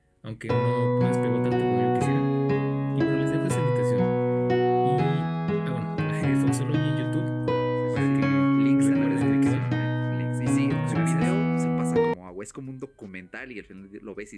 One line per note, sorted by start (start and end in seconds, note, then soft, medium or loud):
0.49 1.96 B2 soft
0.49 1.96 B4 medium
1.01 2.00 F#3 soft
1.51 1.97 F#4 soft
2.01 3.49 C#3 soft
2.01 3.50 G#4 soft
2.49 3.46 G#3 soft
3.00 3.46 E4 soft
3.50 4.95 B2 soft
3.50 4.99 B4 soft
3.98 4.98 F#3 soft
4.50 4.96 F#4 soft
4.98 5.97 E3 soft
4.98 6.47 G#4 soft
5.48 6.44 G#3 soft
5.98 6.22 D#3 medium
6.23 6.47 C#3 medium
6.47 7.93 B2 soft
6.74 7.94 D#4 soft
7.48 7.94 B4 soft
7.96 8.95 C#3 medium
8.22 9.43 C#4 soft
8.95 9.20 D#3 soft
9.21 9.46 C#3 soft
9.46 10.92 B2 medium
9.71 10.92 D#4 soft
10.46 10.70 C#3 soft
10.70 10.95 D#3 medium
10.95 12.14 E3 medium
11.21 12.14 B3 soft
11.96 12.14 A#4 soft